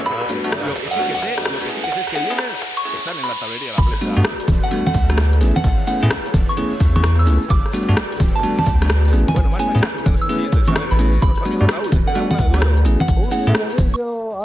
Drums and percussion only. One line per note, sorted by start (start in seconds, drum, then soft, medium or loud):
0.06 kick loud
0.06 shaker soft
0.21 cross-stick soft
0.21 shaker soft
0.29 open hi-hat loud
0.29 shaker medium
0.44 closed hi-hat medium
0.44 shaker soft
0.52 cross-stick loud
0.52 shaker soft
0.68 closed hi-hat medium
0.68 shaker soft
0.76 kick loud
0.76 open hi-hat loud
0.76 shaker medium
0.91 closed hi-hat medium
0.91 shaker soft
0.99 shaker soft
1.14 closed hi-hat soft
1.14 shaker soft
1.22 kick loud
1.22 open hi-hat loud
1.22 shaker medium
1.38 cross-stick medium
1.38 closed hi-hat medium
1.38 shaker soft
1.45 cross-stick loud
1.45 shaker soft
1.61 shaker soft
1.69 open hi-hat loud
1.69 shaker medium
1.84 closed hi-hat medium
1.84 shaker soft
1.92 kick loud
1.92 shaker soft
2.07 cross-stick soft
2.07 closed hi-hat soft
2.07 shaker soft
2.15 open hi-hat loud
2.15 shaker medium
2.30 closed hi-hat medium
2.30 shaker soft
2.38 cross-stick loud
2.38 shaker soft
2.54 kick medium
2.54 open hi-hat medium
2.54 shaker soft
2.62 kick loud
2.62 open hi-hat loud
2.62 shaker medium
2.77 closed hi-hat medium
2.77 shaker soft
2.85 shaker soft
3.00 closed hi-hat soft
3.00 shaker soft
3.08 kick loud
3.08 open hi-hat loud
3.08 shaker medium
3.24 closed hi-hat medium
3.24 shaker soft
3.78 kick loud
3.78 closed hi-hat medium
3.78 shaker soft
3.93 cross-stick soft
3.93 shaker soft
4.01 open hi-hat loud
4.01 shaker medium
4.17 shaker soft
4.25 cross-stick loud
4.25 closed hi-hat medium
4.25 shaker soft
4.40 closed hi-hat medium
4.40 shaker soft
4.48 kick loud
4.48 open hi-hat loud
4.48 high conga medium
4.48 shaker medium
4.63 shaker soft
4.71 closed hi-hat medium
4.71 shaker soft
4.86 high conga medium
4.86 shaker soft
4.94 kick loud
4.94 open hi-hat loud
4.94 shaker medium
5.10 cross-stick medium
5.10 closed hi-hat medium
5.10 shaker soft
5.18 cross-stick loud
5.18 closed hi-hat medium
5.18 shaker soft
5.33 closed hi-hat soft
5.33 shaker soft
5.41 open hi-hat loud
5.41 shaker medium
5.56 high conga medium
5.56 shaker soft
5.64 kick loud
5.64 closed hi-hat medium
5.64 shaker soft
5.79 shaker soft
5.87 open hi-hat loud
5.87 shaker medium
6.03 shaker soft
6.10 cross-stick loud
6.10 closed hi-hat medium
6.10 shaker soft
6.26 open hi-hat medium
6.26 shaker soft
6.34 kick loud
6.34 open hi-hat loud
6.34 high conga medium
6.34 shaker medium
6.49 shaker soft
6.57 closed hi-hat medium
6.57 shaker soft
6.72 shaker soft
6.80 kick loud
6.80 open hi-hat loud
6.80 shaker medium
6.96 closed hi-hat medium
6.96 high conga medium
6.96 shaker soft
7.04 cross-stick loud
7.04 closed hi-hat medium
7.04 shaker soft
7.19 closed hi-hat soft
7.19 shaker soft
7.27 open hi-hat loud
7.27 shaker medium
7.42 shaker soft
7.50 kick loud
7.50 closed hi-hat medium
7.50 shaker soft
7.66 cross-stick soft
7.66 shaker soft
7.73 open hi-hat loud
7.73 shaker medium
7.89 shaker soft
7.97 cross-stick loud
7.97 closed hi-hat medium
7.97 shaker soft
8.12 closed hi-hat medium
8.12 shaker soft
8.20 kick loud
8.20 open hi-hat loud
8.20 high conga medium
8.20 shaker medium
8.35 shaker soft
8.43 closed hi-hat medium
8.43 shaker soft
8.59 high conga medium
8.59 shaker soft
8.66 kick loud
8.66 open hi-hat loud
8.66 shaker medium
8.82 cross-stick medium
8.82 closed hi-hat medium
8.82 shaker soft
8.90 cross-stick loud
8.90 closed hi-hat medium
8.90 shaker soft
9.05 closed hi-hat soft
9.05 shaker soft
9.13 open hi-hat loud
9.13 shaker medium
9.28 high conga medium
9.28 shaker soft
9.36 kick loud
9.36 closed hi-hat medium
9.36 shaker soft
9.51 shaker soft
9.59 open hi-hat loud
9.59 shaker medium
9.75 shaker soft
9.83 cross-stick loud
9.83 closed hi-hat medium
9.83 shaker soft
9.98 open hi-hat medium
9.98 shaker soft
10.06 kick loud
10.06 open hi-hat loud
10.06 high conga medium
10.06 shaker medium
10.21 shaker soft
10.29 closed hi-hat medium
10.29 shaker soft
10.44 shaker soft
10.52 kick loud
10.52 open hi-hat loud
10.52 shaker medium
10.68 closed hi-hat medium
10.68 high conga medium
10.68 shaker soft
10.76 cross-stick loud
10.76 closed hi-hat medium
10.76 shaker soft
10.91 closed hi-hat soft
10.91 shaker soft
10.99 open hi-hat loud
10.99 shaker medium
11.14 shaker soft
11.22 kick loud
11.22 closed hi-hat medium
11.22 shaker soft
11.38 cross-stick soft
11.38 shaker soft
11.45 open hi-hat loud
11.45 shaker medium
11.61 shaker soft
11.69 cross-stick loud
11.69 closed hi-hat medium
11.69 shaker soft
11.84 closed hi-hat medium
11.84 shaker soft
11.92 kick loud
11.92 open hi-hat loud
11.92 high conga medium
11.92 shaker medium
12.07 shaker soft
12.15 closed hi-hat medium
12.15 shaker soft
12.31 high conga medium
12.31 shaker soft
12.39 kick loud
12.39 open hi-hat loud
12.39 shaker medium
12.54 cross-stick medium
12.54 closed hi-hat medium
12.54 shaker soft
12.62 cross-stick loud
12.62 closed hi-hat medium
12.62 shaker soft
12.77 closed hi-hat soft
12.77 shaker soft
12.85 open hi-hat loud
12.85 shaker medium
13.00 high conga medium
13.00 shaker soft
13.08 kick loud
13.08 closed hi-hat medium
13.08 shaker soft
13.24 shaker soft
13.31 open hi-hat loud
13.31 shaker medium
13.47 shaker soft
13.55 cross-stick loud
13.55 closed hi-hat medium
13.55 shaker soft
13.70 open hi-hat medium
13.70 shaker soft
13.78 kick loud
13.78 open hi-hat loud
13.78 high conga medium
13.78 shaker medium
13.93 shaker soft